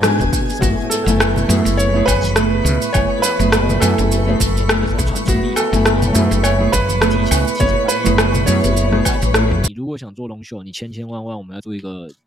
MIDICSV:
0, 0, Header, 1, 6, 480
1, 0, Start_track
1, 0, Key_signature, 3, "minor"
1, 0, Tempo, 582524
1, 507, Time_signature, 4, 2, 24, 8
1, 7975, End_track
2, 0, Start_track
2, 0, Title_t, "Synth texture"
2, 0, Program_c, 0, 99
2, 0, Note_on_c, 0, 68, 77
2, 0, Note_on_c, 0, 80, 77
2, 502, Note_on_c, 0, 85, 78
2, 503, Note_on_c, 0, 71, 82
2, 515, Note_off_c, 0, 80, 0
2, 518, Note_off_c, 0, 68, 0
2, 7975, Note_off_c, 0, 71, 0
2, 7975, Note_off_c, 0, 85, 0
2, 7975, End_track
3, 0, Start_track
3, 0, Title_t, "Grand piano"
3, 0, Program_c, 1, 0
3, 501, Note_on_c, 1, 66, 92
3, 556, Note_off_c, 1, 66, 0
3, 738, Note_on_c, 1, 69, 90
3, 1462, Note_on_c, 1, 73, 101
3, 1484, Note_off_c, 1, 69, 0
3, 1694, Note_on_c, 1, 71, 100
3, 1712, Note_off_c, 1, 73, 0
3, 2387, Note_off_c, 1, 71, 0
3, 2411, Note_on_c, 1, 73, 101
3, 2655, Note_on_c, 1, 71, 113
3, 2666, Note_off_c, 1, 73, 0
3, 3132, Note_on_c, 1, 69, 93
3, 3155, Note_off_c, 1, 71, 0
3, 4066, Note_off_c, 1, 69, 0
3, 4350, Note_on_c, 1, 66, 89
3, 4582, Note_on_c, 1, 69, 97
3, 4595, Note_off_c, 1, 66, 0
3, 5301, Note_on_c, 1, 73, 100
3, 5326, Note_off_c, 1, 69, 0
3, 5541, Note_on_c, 1, 71, 103
3, 5551, Note_off_c, 1, 73, 0
3, 6261, Note_on_c, 1, 73, 104
3, 6285, Note_off_c, 1, 71, 0
3, 6495, Note_on_c, 1, 71, 102
3, 6511, Note_off_c, 1, 73, 0
3, 6948, Note_off_c, 1, 71, 0
3, 6972, Note_on_c, 1, 73, 100
3, 7906, Note_off_c, 1, 73, 0
3, 7975, End_track
4, 0, Start_track
4, 0, Title_t, "Nylon-string guitar"
4, 0, Program_c, 2, 24
4, 23, Note_on_c, 2, 56, 82
4, 28, Note_on_c, 2, 59, 72
4, 37, Note_on_c, 2, 62, 78
4, 41, Note_on_c, 2, 66, 88
4, 479, Note_off_c, 2, 56, 0
4, 482, Note_off_c, 2, 59, 0
4, 486, Note_off_c, 2, 62, 0
4, 488, Note_off_c, 2, 66, 0
4, 505, Note_on_c, 2, 57, 67
4, 510, Note_on_c, 2, 59, 54
4, 517, Note_on_c, 2, 64, 56
4, 525, Note_on_c, 2, 68, 70
4, 847, Note_off_c, 2, 57, 0
4, 850, Note_off_c, 2, 59, 0
4, 853, Note_off_c, 2, 64, 0
4, 857, Note_off_c, 2, 68, 0
4, 880, Note_on_c, 2, 57, 83
4, 885, Note_on_c, 2, 59, 77
4, 892, Note_on_c, 2, 64, 73
4, 899, Note_on_c, 2, 80, 94
4, 1201, Note_off_c, 2, 57, 0
4, 1204, Note_off_c, 2, 59, 0
4, 1207, Note_off_c, 2, 64, 0
4, 1210, Note_off_c, 2, 80, 0
4, 1219, Note_on_c, 2, 57, 93
4, 1227, Note_on_c, 2, 59, 82
4, 1234, Note_on_c, 2, 64, 81
4, 1240, Note_on_c, 2, 68, 93
4, 1564, Note_off_c, 2, 57, 0
4, 1568, Note_off_c, 2, 59, 0
4, 1572, Note_off_c, 2, 64, 0
4, 1575, Note_off_c, 2, 68, 0
4, 1593, Note_on_c, 2, 57, 91
4, 1597, Note_on_c, 2, 59, 82
4, 1607, Note_on_c, 2, 64, 86
4, 1614, Note_on_c, 2, 68, 103
4, 1672, Note_off_c, 2, 57, 0
4, 1674, Note_off_c, 2, 59, 0
4, 1679, Note_off_c, 2, 64, 0
4, 1682, Note_off_c, 2, 68, 0
4, 1938, Note_on_c, 2, 57, 80
4, 1945, Note_on_c, 2, 59, 71
4, 1951, Note_on_c, 2, 64, 75
4, 1958, Note_on_c, 2, 68, 94
4, 2397, Note_off_c, 2, 57, 0
4, 2400, Note_off_c, 2, 59, 0
4, 2402, Note_off_c, 2, 64, 0
4, 2407, Note_off_c, 2, 68, 0
4, 2420, Note_on_c, 2, 57, 66
4, 2427, Note_on_c, 2, 59, 59
4, 2437, Note_on_c, 2, 64, 60
4, 2442, Note_on_c, 2, 68, 67
4, 2765, Note_off_c, 2, 57, 0
4, 2768, Note_off_c, 2, 59, 0
4, 2774, Note_off_c, 2, 64, 0
4, 2776, Note_off_c, 2, 68, 0
4, 2799, Note_on_c, 2, 57, 90
4, 2803, Note_on_c, 2, 59, 80
4, 2811, Note_on_c, 2, 64, 78
4, 2818, Note_on_c, 2, 68, 101
4, 3120, Note_off_c, 2, 57, 0
4, 3122, Note_off_c, 2, 59, 0
4, 3126, Note_off_c, 2, 64, 0
4, 3130, Note_off_c, 2, 68, 0
4, 3138, Note_on_c, 2, 57, 90
4, 3144, Note_on_c, 2, 59, 83
4, 3155, Note_on_c, 2, 64, 89
4, 3163, Note_on_c, 2, 80, 101
4, 3484, Note_off_c, 2, 57, 0
4, 3487, Note_off_c, 2, 59, 0
4, 3493, Note_off_c, 2, 64, 0
4, 3496, Note_off_c, 2, 80, 0
4, 3512, Note_on_c, 2, 57, 94
4, 3519, Note_on_c, 2, 59, 86
4, 3526, Note_on_c, 2, 64, 86
4, 3535, Note_on_c, 2, 68, 100
4, 3591, Note_off_c, 2, 57, 0
4, 3595, Note_off_c, 2, 59, 0
4, 3598, Note_off_c, 2, 64, 0
4, 3603, Note_off_c, 2, 68, 0
4, 3853, Note_on_c, 2, 57, 76
4, 3860, Note_on_c, 2, 59, 73
4, 3867, Note_on_c, 2, 64, 73
4, 3872, Note_on_c, 2, 68, 88
4, 4314, Note_off_c, 2, 57, 0
4, 4318, Note_off_c, 2, 59, 0
4, 4321, Note_off_c, 2, 64, 0
4, 4324, Note_off_c, 2, 68, 0
4, 4326, Note_on_c, 2, 57, 70
4, 4335, Note_on_c, 2, 59, 61
4, 4343, Note_on_c, 2, 64, 57
4, 4348, Note_on_c, 2, 68, 76
4, 4678, Note_off_c, 2, 57, 0
4, 4682, Note_off_c, 2, 59, 0
4, 4686, Note_off_c, 2, 64, 0
4, 4689, Note_off_c, 2, 68, 0
4, 4714, Note_on_c, 2, 57, 94
4, 4721, Note_on_c, 2, 59, 82
4, 4725, Note_on_c, 2, 64, 80
4, 4735, Note_on_c, 2, 80, 94
4, 5038, Note_off_c, 2, 57, 0
4, 5041, Note_off_c, 2, 59, 0
4, 5043, Note_off_c, 2, 64, 0
4, 5048, Note_off_c, 2, 80, 0
4, 5049, Note_on_c, 2, 57, 94
4, 5058, Note_on_c, 2, 59, 82
4, 5066, Note_on_c, 2, 64, 82
4, 5071, Note_on_c, 2, 68, 108
4, 5400, Note_off_c, 2, 57, 0
4, 5404, Note_off_c, 2, 59, 0
4, 5408, Note_off_c, 2, 64, 0
4, 5411, Note_off_c, 2, 68, 0
4, 5424, Note_on_c, 2, 57, 91
4, 5432, Note_on_c, 2, 59, 87
4, 5439, Note_on_c, 2, 64, 83
4, 5442, Note_on_c, 2, 68, 103
4, 5508, Note_off_c, 2, 57, 0
4, 5512, Note_off_c, 2, 59, 0
4, 5515, Note_off_c, 2, 64, 0
4, 5517, Note_off_c, 2, 68, 0
4, 5768, Note_on_c, 2, 57, 81
4, 5778, Note_on_c, 2, 59, 75
4, 5783, Note_on_c, 2, 64, 74
4, 5789, Note_on_c, 2, 68, 85
4, 6232, Note_off_c, 2, 57, 0
4, 6237, Note_off_c, 2, 59, 0
4, 6239, Note_off_c, 2, 64, 0
4, 6242, Note_off_c, 2, 68, 0
4, 6255, Note_on_c, 2, 57, 62
4, 6261, Note_on_c, 2, 59, 58
4, 6265, Note_on_c, 2, 64, 58
4, 6274, Note_on_c, 2, 68, 72
4, 6602, Note_off_c, 2, 57, 0
4, 6605, Note_off_c, 2, 59, 0
4, 6607, Note_off_c, 2, 64, 0
4, 6612, Note_off_c, 2, 68, 0
4, 6624, Note_on_c, 2, 57, 85
4, 6633, Note_on_c, 2, 59, 85
4, 6638, Note_on_c, 2, 64, 79
4, 6648, Note_on_c, 2, 68, 100
4, 6953, Note_off_c, 2, 57, 0
4, 6957, Note_off_c, 2, 59, 0
4, 6960, Note_off_c, 2, 64, 0
4, 6964, Note_on_c, 2, 57, 91
4, 6965, Note_off_c, 2, 68, 0
4, 6971, Note_on_c, 2, 59, 86
4, 6976, Note_on_c, 2, 64, 86
4, 6984, Note_on_c, 2, 68, 99
4, 7317, Note_off_c, 2, 57, 0
4, 7320, Note_off_c, 2, 59, 0
4, 7323, Note_off_c, 2, 64, 0
4, 7327, Note_off_c, 2, 68, 0
4, 7340, Note_on_c, 2, 57, 91
4, 7345, Note_on_c, 2, 59, 81
4, 7350, Note_on_c, 2, 64, 86
4, 7359, Note_on_c, 2, 68, 98
4, 7425, Note_off_c, 2, 57, 0
4, 7428, Note_off_c, 2, 59, 0
4, 7430, Note_off_c, 2, 64, 0
4, 7435, Note_off_c, 2, 68, 0
4, 7684, Note_on_c, 2, 57, 79
4, 7694, Note_on_c, 2, 59, 71
4, 7701, Note_on_c, 2, 64, 69
4, 7710, Note_on_c, 2, 68, 92
4, 7975, Note_off_c, 2, 57, 0
4, 7975, Note_off_c, 2, 59, 0
4, 7975, Note_off_c, 2, 64, 0
4, 7975, Note_off_c, 2, 68, 0
4, 7975, End_track
5, 0, Start_track
5, 0, Title_t, "Fretless electric bass"
5, 0, Program_c, 3, 35
5, 0, Note_on_c, 3, 44, 77
5, 161, Note_on_c, 3, 28, 80
5, 174, Note_off_c, 3, 44, 0
5, 238, Note_off_c, 3, 28, 0
5, 511, Note_on_c, 3, 30, 94
5, 606, Note_off_c, 3, 30, 0
5, 876, Note_on_c, 3, 30, 98
5, 1178, Note_off_c, 3, 30, 0
5, 1227, Note_on_c, 3, 42, 93
5, 1324, Note_off_c, 3, 42, 0
5, 1361, Note_on_c, 3, 30, 91
5, 1660, Note_off_c, 3, 30, 0
5, 1709, Note_on_c, 3, 30, 95
5, 2141, Note_off_c, 3, 30, 0
5, 2181, Note_on_c, 3, 37, 85
5, 2281, Note_off_c, 3, 37, 0
5, 2431, Note_on_c, 3, 30, 91
5, 2526, Note_off_c, 3, 30, 0
5, 2796, Note_on_c, 3, 30, 92
5, 3098, Note_off_c, 3, 30, 0
5, 3148, Note_on_c, 3, 42, 100
5, 3245, Note_off_c, 3, 42, 0
5, 3281, Note_on_c, 3, 30, 92
5, 3580, Note_off_c, 3, 30, 0
5, 3632, Note_on_c, 3, 30, 103
5, 4063, Note_off_c, 3, 30, 0
5, 4108, Note_on_c, 3, 35, 93
5, 4204, Note_off_c, 3, 35, 0
5, 4349, Note_on_c, 3, 30, 99
5, 4445, Note_off_c, 3, 30, 0
5, 4719, Note_on_c, 3, 30, 98
5, 5020, Note_off_c, 3, 30, 0
5, 5069, Note_on_c, 3, 42, 97
5, 5165, Note_off_c, 3, 42, 0
5, 5200, Note_on_c, 3, 30, 94
5, 5500, Note_off_c, 3, 30, 0
5, 5546, Note_on_c, 3, 30, 102
5, 5980, Note_off_c, 3, 30, 0
5, 6026, Note_on_c, 3, 37, 90
5, 6124, Note_off_c, 3, 37, 0
5, 6269, Note_on_c, 3, 30, 94
5, 6365, Note_off_c, 3, 30, 0
5, 6644, Note_on_c, 3, 30, 96
5, 6942, Note_off_c, 3, 30, 0
5, 6987, Note_on_c, 3, 42, 97
5, 7084, Note_off_c, 3, 42, 0
5, 7120, Note_on_c, 3, 30, 91
5, 7420, Note_off_c, 3, 30, 0
5, 7602, Note_on_c, 3, 33, 80
5, 7840, Note_on_c, 3, 42, 83
5, 7852, Note_off_c, 3, 33, 0
5, 7917, Note_off_c, 3, 42, 0
5, 7975, End_track
6, 0, Start_track
6, 0, Title_t, "Drums"
6, 26, Note_on_c, 9, 37, 89
6, 31, Note_on_c, 9, 82, 39
6, 108, Note_off_c, 9, 37, 0
6, 113, Note_off_c, 9, 82, 0
6, 164, Note_on_c, 9, 36, 54
6, 171, Note_on_c, 9, 82, 28
6, 246, Note_off_c, 9, 36, 0
6, 254, Note_off_c, 9, 82, 0
6, 270, Note_on_c, 9, 36, 94
6, 274, Note_on_c, 9, 82, 69
6, 353, Note_off_c, 9, 36, 0
6, 356, Note_off_c, 9, 82, 0
6, 411, Note_on_c, 9, 82, 31
6, 493, Note_off_c, 9, 82, 0
6, 512, Note_on_c, 9, 36, 115
6, 516, Note_on_c, 9, 82, 43
6, 594, Note_off_c, 9, 36, 0
6, 599, Note_off_c, 9, 82, 0
6, 754, Note_on_c, 9, 82, 78
6, 836, Note_off_c, 9, 82, 0
6, 887, Note_on_c, 9, 82, 30
6, 970, Note_off_c, 9, 82, 0
6, 992, Note_on_c, 9, 37, 93
6, 992, Note_on_c, 9, 77, 73
6, 997, Note_on_c, 9, 82, 40
6, 1074, Note_off_c, 9, 37, 0
6, 1074, Note_off_c, 9, 77, 0
6, 1079, Note_off_c, 9, 82, 0
6, 1122, Note_on_c, 9, 64, 76
6, 1132, Note_on_c, 9, 82, 29
6, 1204, Note_off_c, 9, 64, 0
6, 1214, Note_off_c, 9, 82, 0
6, 1235, Note_on_c, 9, 82, 72
6, 1318, Note_off_c, 9, 82, 0
6, 1370, Note_on_c, 9, 82, 34
6, 1452, Note_off_c, 9, 82, 0
6, 1479, Note_on_c, 9, 82, 45
6, 1562, Note_off_c, 9, 82, 0
6, 1711, Note_on_c, 9, 36, 97
6, 1711, Note_on_c, 9, 77, 71
6, 1716, Note_on_c, 9, 82, 71
6, 1793, Note_off_c, 9, 36, 0
6, 1794, Note_off_c, 9, 77, 0
6, 1799, Note_off_c, 9, 82, 0
6, 1841, Note_on_c, 9, 63, 57
6, 1849, Note_on_c, 9, 82, 32
6, 1923, Note_off_c, 9, 63, 0
6, 1932, Note_off_c, 9, 82, 0
6, 1944, Note_on_c, 9, 37, 92
6, 1949, Note_on_c, 9, 82, 41
6, 2026, Note_off_c, 9, 37, 0
6, 2031, Note_off_c, 9, 82, 0
6, 2192, Note_on_c, 9, 82, 68
6, 2274, Note_off_c, 9, 82, 0
6, 2322, Note_on_c, 9, 82, 30
6, 2404, Note_off_c, 9, 82, 0
6, 2423, Note_on_c, 9, 77, 75
6, 2428, Note_on_c, 9, 82, 45
6, 2430, Note_on_c, 9, 36, 120
6, 2505, Note_off_c, 9, 77, 0
6, 2510, Note_off_c, 9, 82, 0
6, 2513, Note_off_c, 9, 36, 0
6, 2666, Note_on_c, 9, 82, 78
6, 2749, Note_off_c, 9, 82, 0
6, 2803, Note_on_c, 9, 82, 31
6, 2886, Note_off_c, 9, 82, 0
6, 2904, Note_on_c, 9, 37, 96
6, 2908, Note_on_c, 9, 82, 41
6, 2986, Note_off_c, 9, 37, 0
6, 2991, Note_off_c, 9, 82, 0
6, 3042, Note_on_c, 9, 63, 65
6, 3046, Note_on_c, 9, 64, 74
6, 3046, Note_on_c, 9, 82, 31
6, 3124, Note_off_c, 9, 63, 0
6, 3128, Note_off_c, 9, 64, 0
6, 3128, Note_off_c, 9, 82, 0
6, 3144, Note_on_c, 9, 77, 72
6, 3149, Note_on_c, 9, 82, 76
6, 3227, Note_off_c, 9, 77, 0
6, 3231, Note_off_c, 9, 82, 0
6, 3285, Note_on_c, 9, 82, 34
6, 3368, Note_off_c, 9, 82, 0
6, 3393, Note_on_c, 9, 82, 44
6, 3476, Note_off_c, 9, 82, 0
6, 3629, Note_on_c, 9, 36, 96
6, 3631, Note_on_c, 9, 82, 74
6, 3711, Note_off_c, 9, 36, 0
6, 3713, Note_off_c, 9, 82, 0
6, 3767, Note_on_c, 9, 82, 31
6, 3849, Note_off_c, 9, 82, 0
6, 3867, Note_on_c, 9, 37, 96
6, 3867, Note_on_c, 9, 77, 71
6, 3872, Note_on_c, 9, 82, 41
6, 3950, Note_off_c, 9, 37, 0
6, 3950, Note_off_c, 9, 77, 0
6, 3955, Note_off_c, 9, 82, 0
6, 4003, Note_on_c, 9, 36, 57
6, 4086, Note_off_c, 9, 36, 0
6, 4109, Note_on_c, 9, 36, 101
6, 4112, Note_on_c, 9, 82, 77
6, 4191, Note_off_c, 9, 36, 0
6, 4195, Note_off_c, 9, 82, 0
6, 4250, Note_on_c, 9, 82, 35
6, 4332, Note_off_c, 9, 82, 0
6, 4349, Note_on_c, 9, 36, 123
6, 4354, Note_on_c, 9, 82, 45
6, 4431, Note_off_c, 9, 36, 0
6, 4436, Note_off_c, 9, 82, 0
6, 4584, Note_on_c, 9, 77, 77
6, 4589, Note_on_c, 9, 82, 80
6, 4666, Note_off_c, 9, 77, 0
6, 4671, Note_off_c, 9, 82, 0
6, 4727, Note_on_c, 9, 82, 35
6, 4809, Note_off_c, 9, 82, 0
6, 4825, Note_on_c, 9, 37, 90
6, 4830, Note_on_c, 9, 82, 41
6, 4907, Note_off_c, 9, 37, 0
6, 4912, Note_off_c, 9, 82, 0
6, 4961, Note_on_c, 9, 64, 79
6, 4963, Note_on_c, 9, 82, 31
6, 5044, Note_off_c, 9, 64, 0
6, 5046, Note_off_c, 9, 82, 0
6, 5068, Note_on_c, 9, 82, 81
6, 5150, Note_off_c, 9, 82, 0
6, 5204, Note_on_c, 9, 82, 34
6, 5287, Note_off_c, 9, 82, 0
6, 5305, Note_on_c, 9, 77, 74
6, 5310, Note_on_c, 9, 82, 46
6, 5388, Note_off_c, 9, 77, 0
6, 5392, Note_off_c, 9, 82, 0
6, 5548, Note_on_c, 9, 36, 103
6, 5549, Note_on_c, 9, 82, 78
6, 5631, Note_off_c, 9, 36, 0
6, 5632, Note_off_c, 9, 82, 0
6, 5679, Note_on_c, 9, 63, 64
6, 5682, Note_on_c, 9, 82, 32
6, 5762, Note_off_c, 9, 63, 0
6, 5764, Note_off_c, 9, 82, 0
6, 5781, Note_on_c, 9, 37, 95
6, 5786, Note_on_c, 9, 82, 44
6, 5864, Note_off_c, 9, 37, 0
6, 5869, Note_off_c, 9, 82, 0
6, 6024, Note_on_c, 9, 77, 67
6, 6029, Note_on_c, 9, 82, 74
6, 6107, Note_off_c, 9, 77, 0
6, 6112, Note_off_c, 9, 82, 0
6, 6160, Note_on_c, 9, 82, 34
6, 6242, Note_off_c, 9, 82, 0
6, 6262, Note_on_c, 9, 82, 47
6, 6267, Note_on_c, 9, 36, 122
6, 6345, Note_off_c, 9, 82, 0
6, 6349, Note_off_c, 9, 36, 0
6, 6504, Note_on_c, 9, 82, 80
6, 6586, Note_off_c, 9, 82, 0
6, 6639, Note_on_c, 9, 82, 33
6, 6721, Note_off_c, 9, 82, 0
6, 6743, Note_on_c, 9, 37, 91
6, 6743, Note_on_c, 9, 77, 70
6, 6748, Note_on_c, 9, 82, 39
6, 6825, Note_off_c, 9, 37, 0
6, 6825, Note_off_c, 9, 77, 0
6, 6830, Note_off_c, 9, 82, 0
6, 6868, Note_on_c, 9, 63, 59
6, 6877, Note_on_c, 9, 82, 29
6, 6879, Note_on_c, 9, 64, 80
6, 6951, Note_off_c, 9, 63, 0
6, 6959, Note_off_c, 9, 82, 0
6, 6961, Note_off_c, 9, 64, 0
6, 6982, Note_on_c, 9, 82, 77
6, 7065, Note_off_c, 9, 82, 0
6, 7120, Note_on_c, 9, 82, 34
6, 7203, Note_off_c, 9, 82, 0
6, 7225, Note_on_c, 9, 82, 44
6, 7307, Note_off_c, 9, 82, 0
6, 7354, Note_on_c, 9, 37, 28
6, 7437, Note_off_c, 9, 37, 0
6, 7460, Note_on_c, 9, 77, 68
6, 7464, Note_on_c, 9, 82, 69
6, 7465, Note_on_c, 9, 36, 107
6, 7542, Note_off_c, 9, 77, 0
6, 7547, Note_off_c, 9, 36, 0
6, 7547, Note_off_c, 9, 82, 0
6, 7597, Note_on_c, 9, 82, 34
6, 7680, Note_off_c, 9, 82, 0
6, 7699, Note_on_c, 9, 37, 85
6, 7704, Note_on_c, 9, 82, 39
6, 7782, Note_off_c, 9, 37, 0
6, 7786, Note_off_c, 9, 82, 0
6, 7839, Note_on_c, 9, 36, 58
6, 7921, Note_off_c, 9, 36, 0
6, 7945, Note_on_c, 9, 36, 102
6, 7945, Note_on_c, 9, 82, 72
6, 7975, Note_off_c, 9, 36, 0
6, 7975, Note_off_c, 9, 82, 0
6, 7975, End_track
0, 0, End_of_file